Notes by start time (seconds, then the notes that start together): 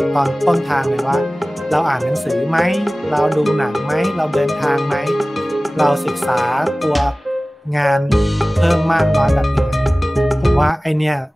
Already playing: C#3 D#3 G#3 C#4 G#4 C#5
0.00 D#5
0.25 C5, cross-stick, shaker
0.40 G#4, shaker
0.54 cross-stick, shaker
0.70 A#4
0.83 G#4, shaker
0.99 cross-stick, shaker
1.10 F3 G#3 C4 F4 G#4 C5, shaker
1.15 D#5
1.42 A#4, cross-stick, shaker
1.56 C5, shaker
1.71 A#4, shaker
2.00 C5, shaker
2.15 D#5, shaker
2.27 F3 A#3 C#4 F4 G#4 C#5, shaker
2.32 C#5
2.58 C5, cross-stick, shaker
2.74 shaker
2.87 cross-stick, shaker
3.03 A#4
3.16 G#4 C#5, shaker
3.32 cross-stick, shaker
3.43 D#3 G#3 C4 D#4 G#4 A#4 C5, high agogo, shaker
3.48 C5
3.75 A#4, cross-stick, high agogo, shaker
3.90 A#4 C5, shaker
4.04 A#4, high agogo, shaker
4.33 G#4 C5, cross-stick, shaker
4.49 D#5, high agogo, shaker
4.60 C#3 G#3 C#4 D#4 A#4 C#5, shaker
4.65 G#4
4.78 high agogo
4.91 C5, cross-stick, shaker
5.07 G#4, high agogo, shaker
5.20 cross-stick, shaker
5.36 A#4, high agogo
5.49 G#4, shaker
5.65 cross-stick, shaker
5.76 F3 C4 D#4 F4 G#4 C5, high agogo, shaker
5.81 G4
5.88 G#4
6.08 A#4, cross-stick, high agogo, shaker
6.22 C5, cross-stick, shaker
6.37 A#4, high agogo, shaker
6.66 C5, cross-stick, shaker
6.81 D#5, high agogo, shaker
6.95 kick, snare
7.25 C5
7.83 C#5
8.09 G#1 G#3 D#4 G#4 A#4, kick, crash, high agogo, shaker
8.14 C5
8.41 A#4, cross-stick, high agogo, shaker
8.56 C5 D#5, mid tom, shaker
8.70 A#4, high agogo, shaker
8.99 G#1 C5 D#5, cross-stick, shaker
9.14 D#5, high agogo, shaker
9.26 C#2 C#3 C#4 G#4 C#5, kick, shaker
9.31 D#5
9.44 high agogo
9.57 C5, kick, cross-stick, shaker
9.72 C2 D#5, high agogo, shaker
9.86 kick, cross-stick, mid tom, shaker
10.02 A#4, high agogo
10.15 C2 G#4 D#5, shaker
10.31 cross-stick, shaker
10.42 F1 F3 F4 G#4, kick, high agogo, shaker
10.47 D#5